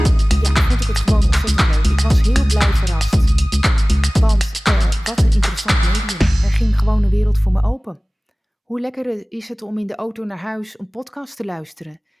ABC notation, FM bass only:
X:1
M:4/4
L:1/16
Q:"Swing 16ths" 1/4=117
K:C#dor
V:1 name="FM bass" clef=bass
C,, z C,,3 G,,,3 C,,3 C,, z2 C,,2- | C,, z C,,3 G,,,3 C,,3 C,, z2 C,, z | z16 | G,,,12 z4 |
z16 |]